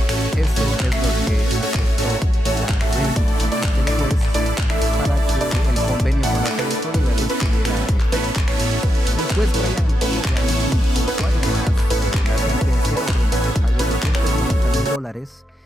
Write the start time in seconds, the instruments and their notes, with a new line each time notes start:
Already playing: analog synth pad A3 F#4 C#5
0.09 analog synth bass A1, supersaw synth A3 C#4 F#4 A4 C#5, grand piano C#5, finger snap, open hi-hat
0.21 closed hi-hat
0.33 analog synth bass A1, kick, closed hi-hat
0.44 clap, closed hi-hat
0.56 analog synth bass A1, supersaw synth A3 C#4 F#4 A4 C#5, grand piano C#5, open hi-hat
0.68 closed hi-hat
0.80 analog synth bass A1, kick, clap, closed hi-hat
0.92 analog synth bass A1, supersaw synth A3 C#4 F#4 A4 E5, grand piano E5, finger snap, closed hi-hat
1.04 analog synth bass A1, open hi-hat
1.15 closed hi-hat
1.27 analog synth bass A1, supersaw synth A3 C#4 F#4 A4 C#5, grand piano C#5, kick, closed hi-hat
1.39 closed hi-hat
1.51 analog synth bass A1, open hi-hat
1.63 supersaw synth A3 C#4 F#4 A4 C#5, grand piano C#5, closed hi-hat
1.74 analog synth bass A1, kick, clap, closed hi-hat
1.86 closed hi-hat
1.98 analog synth bass A1, supersaw synth A3 C#4 F#4 A4 C#5, grand piano C#5, open hi-hat
2.10 closed hi-hat
2.22 analog synth bass A1, kick, closed hi-hat
2.34 closed hi-hat
2.45 analog synth bass A1, supersaw synth A3 C#4 F#4 A4 C#5, grand piano C#5, open hi-hat
2.57 closed hi-hat
2.69 analog synth bass A1, kick, clap, closed hi-hat
2.81 analog synth bass A1, supersaw synth A3 C#4 F#4 A4 E5, grand piano E5, finger snap, clap, closed hi-hat
2.93 analog synth bass A1, open hi-hat
3.04 closed hi-hat
3.16 analog synth bass A1, analog synth pad A3 E4 D5, supersaw synth A3 D4 E4 A4 D5, grand piano D5, kick, closed hi-hat
3.28 closed hi-hat
3.40 analog synth bass A1, open hi-hat
3.52 supersaw synth A3 D4 E4 A4 D5, grand piano D5, closed hi-hat
3.63 analog synth bass A1, kick, clap, closed hi-hat
3.75 closed hi-hat
3.87 analog synth bass A1, supersaw synth A3 D4 E4 A4 D5, grand piano D5, finger snap, open hi-hat
3.99 closed hi-hat
4.11 analog synth bass A1, kick, closed hi-hat
4.22 clap, closed hi-hat
4.34 analog synth bass A1, supersaw synth A3 D4 E4 A4 D5, grand piano D5, open hi-hat
4.46 closed hi-hat
4.58 analog synth bass A1, kick, clap, closed hi-hat
4.70 analog synth bass A1, supersaw synth A3 D4 E4 A4 E5, grand piano E5, finger snap, closed hi-hat
4.82 analog synth bass A1, open hi-hat
4.94 closed hi-hat
5.05 analog synth bass A1, supersaw synth A3 D4 E4 D5, grand piano D5, kick, closed hi-hat
5.17 closed hi-hat
5.29 analog synth bass A1, open hi-hat
5.41 supersaw synth A3 D4 E4 A4 D5, grand piano D5, closed hi-hat
5.52 analog synth bass A1, kick, clap, closed hi-hat
5.64 closed hi-hat
5.76 analog synth bass A1, supersaw synth A3 D4 E4 A4 D5, grand piano D5, open hi-hat
5.88 closed hi-hat
6.00 analog synth bass A1, kick, closed hi-hat, swell
6.12 closed hi-hat
6.23 analog synth bass A1, supersaw synth A3 D4 E4 A4 F#5, grand piano F#5, open hi-hat
6.35 closed hi-hat
6.47 clap, closed hi-hat
6.59 supersaw synth A3 D4 E4 A4 B4, grand piano B4, finger snap, clap, closed hi-hat
6.71 open hi-hat
6.82 closed hi-hat
6.94 analog synth bass A1, supersaw synth B3 C#4 E4 A4 B4, analog synth pad B3 A4 C#5, grand piano B4, kick, closed hi-hat
7.06 closed hi-hat
7.18 analog synth bass A1, open hi-hat
7.30 supersaw synth B3 C#4 E4 A4 B4, grand piano B4, closed hi-hat
7.41 analog synth bass A1, kick, clap, closed hi-hat
7.53 closed hi-hat
7.65 analog synth bass A1, supersaw synth B3 C#4 E4 A4 B4, grand piano B4, finger snap, open hi-hat
7.77 closed hi-hat
7.89 analog synth bass A1, kick, closed hi-hat
8.00 clap, closed hi-hat
8.12 analog synth bass A1, supersaw synth B3 C#4 E4 A4 B4, grand piano B4, open hi-hat
8.24 closed hi-hat
8.36 analog synth bass A1, kick, clap, closed hi-hat
8.48 analog synth bass A1, supersaw synth B3 C#4 E4 A4 C#5, grand piano C#5, finger snap, closed hi-hat
8.60 analog synth bass A1, open hi-hat
8.71 closed hi-hat
8.83 analog synth bass A1, supersaw synth B3 C#4 E4 B4, grand piano B4, kick, closed hi-hat
8.95 closed hi-hat
9.07 analog synth bass A1, open hi-hat
9.18 supersaw synth B3 C#4 E4 A4 B4, grand piano B4, closed hi-hat
9.30 analog synth bass A1, kick, clap, closed hi-hat
9.42 closed hi-hat
9.54 analog synth bass A1, supersaw synth B3 C#4 E4 A4 B4, grand piano B4, open hi-hat
9.66 closed hi-hat
9.78 analog synth bass A1, kick, closed hi-hat
9.89 closed hi-hat
10.01 analog synth bass A1, supersaw synth B3 C#4 E4 A4 B4, grand piano B4, open hi-hat
10.13 closed hi-hat
10.25 analog synth bass A1, kick, clap, closed hi-hat
10.37 analog synth bass A1, supersaw synth B3 C#4 E4 A4 C#5, grand piano C#5, finger snap, clap, closed hi-hat
10.48 analog synth bass A1, open hi-hat
10.60 closed hi-hat
10.72 analog synth bass A1, supersaw synth C#4 E4 A4 B4, grand piano B4, kick, closed hi-hat
10.84 closed hi-hat
10.96 analog synth bass A1, open hi-hat
11.07 supersaw synth B3 C#4 E4 A4 B4, grand piano B4, closed hi-hat
11.19 analog synth bass A1, kick, clap, closed hi-hat
11.31 closed hi-hat
11.43 analog synth bass A1, supersaw synth B3 C#4 E4 A4 B4, grand piano B4, finger snap, open hi-hat
11.55 closed hi-hat
11.67 analog synth bass A1, kick, closed hi-hat
11.78 clap, closed hi-hat
11.90 analog synth bass A1, supersaw synth B3 C#4 E4 A4 B4, grand piano B4, open hi-hat
12.02 closed hi-hat
12.14 analog synth bass A1, kick, clap, closed hi-hat
12.26 analog synth bass A1, supersaw synth B3 C#4 E4 A4 C#5, grand piano C#5, finger snap, closed hi-hat
12.38 analog synth bass A1, open hi-hat
12.49 closed hi-hat
12.61 analog synth bass A1, supersaw synth C#4, grand piano B4, kick, closed hi-hat
12.73 closed hi-hat
12.85 analog synth bass A1, open hi-hat
12.97 supersaw synth B3 C#4 E4 A4 B4, grand piano B4, closed hi-hat
13.08 analog synth bass A1, kick, clap, closed hi-hat
13.20 closed hi-hat
13.32 analog synth bass A1, supersaw synth B3 C#4 E4 A4 B4, grand piano B4, open hi-hat
13.44 closed hi-hat
13.56 analog synth bass A1, kick, closed hi-hat
13.68 closed hi-hat
13.79 analog synth bass A1, supersaw synth B3 C#4 E4 A4 B4, grand piano B4, open hi-hat
13.91 closed hi-hat
14.03 analog synth bass A1, kick, clap, closed hi-hat
14.15 analog synth bass A1, supersaw synth B3 C#4 E4 A4 C#5, grand piano C#5, finger snap, clap, closed hi-hat
14.26 analog synth bass A1, open hi-hat
14.38 closed hi-hat
14.50 analog synth bass A1, supersaw synth A3 C#4 C#5, analog synth pad A3 F#4, grand piano C#5, kick, closed hi-hat
14.62 closed hi-hat
14.74 analog synth bass A1, open hi-hat
14.86 supersaw synth A3 C#4 F#4 A4 C#5, grand piano C#5, closed hi-hat